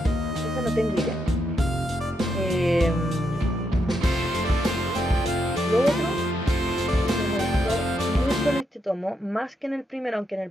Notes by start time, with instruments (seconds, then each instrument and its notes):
0.05 picked electric bass D#2, overdriven electric guitar D#3 A#3, harmonica D#5, kick, closed hi-hat
0.35 picked electric bass D#2, overdriven electric guitar D#3 A#3, closed hi-hat
0.66 picked electric bass D#2, closed hi-hat
0.96 picked electric bass D#2, overdriven electric guitar D#3 C4, snare, closed hi-hat
1.27 picked electric bass E2, overdriven electric guitar D#3 A#3, kick, closed hi-hat
1.58 picked electric bass F1, overdriven electric guitar F2 C3, harmonica F5, kick, closed hi-hat
1.88 picked electric bass F1, closed hi-hat
2.01 harmonica D5
2.19 picked electric bass F1, overdriven electric guitar F2 D3, harmonica C5, snare, closed hi-hat
2.50 picked electric bass F1, overdriven electric guitar F2 C3, closed hi-hat
2.80 picked electric bass A#1, overdriven electric guitar A#2 F3, harmonica D5, kick, closed hi-hat
3.11 picked electric bass A#1, closed hi-hat
3.42 picked electric bass A#1, overdriven electric guitar A#2 G3, kick
3.72 picked electric bass F1, overdriven electric guitar A#2 F3, kick
3.89 snare
4.03 picked electric bass F1, overdriven electric guitar F2 C3 F3 A3 C4 F4, reed electric piano F4 A4 C5, lead electric guitar F4, distorted electric guitar A4, harmonica C5, kick, crash, tambourine
4.34 picked electric bass F1, reed electric piano F4 A4 C5, closed hi-hat, tambourine
4.45 lead electric guitar A4, harmonica D5
4.50 kick
4.64 picked electric bass F1, reed electric piano F4 A4 C5, lead electric guitar F4, harmonica C5, snare, closed hi-hat, tambourine
4.95 picked electric bass F1, reed electric piano F4 A4 C5, lead electric guitar D5, harmonica G5, snare, closed hi-hat, tambourine
5.11 kick
5.24 picked electric bass F1, reed electric piano F4 A4 C5, lead electric guitar C5, harmonica F5, closed hi-hat
5.56 picked electric bass F2, overdriven electric guitar F2 C3 F3 A3 C4 F4, reed electric piano F4 A4 C5, lead electric guitar A4, harmonica D5, closed hi-hat, tambourine
5.86 picked electric bass D2, overdriven electric guitar F2 C3 F3 A3 C4 F4, reed electric piano F4 A4 C5, lead electric guitar F4, harmonica C5, snare, closed hi-hat, tambourine
6.16 picked electric bass F2, reed electric piano F4 A4 C5, closed hi-hat
6.46 picked electric bass F1, overdriven electric guitar F2 C3 F3 A3 C4 F4, reed electric piano F4 A4 C5, lead electric guitar F4, distorted electric guitar A4, harmonica C5, kick, closed hi-hat, tambourine
6.78 picked electric bass F1, reed electric piano F4 A4 C5, closed hi-hat, tambourine
6.88 lead electric guitar A4, harmonica D5
6.93 kick
7.07 picked electric bass F1, reed electric piano F4 A4 C5, lead electric guitar F4, harmonica C5, snare, closed hi-hat, tambourine
7.38 picked electric bass F1, reed electric piano F4 A4 C5, lead electric guitar D5, harmonica G5, closed hi-hat, tambourine
7.54 kick
7.68 picked electric bass F1, reed electric piano F4 A4 C5, lead electric guitar C5, harmonica F5, closed hi-hat
7.98 picked electric bass F2, overdriven electric guitar F2 C3 F3 A3 C4 F4, reed electric piano F4 A4 C5, lead electric guitar A4, harmonica D5, closed hi-hat, tambourine
8.15 kick
8.28 picked electric bass D2, overdriven electric guitar F2 C3 F3 A3 C4 F4, reed electric piano F4 A4 C5, lead electric guitar F4, harmonica C5, snare, closed hi-hat, tambourine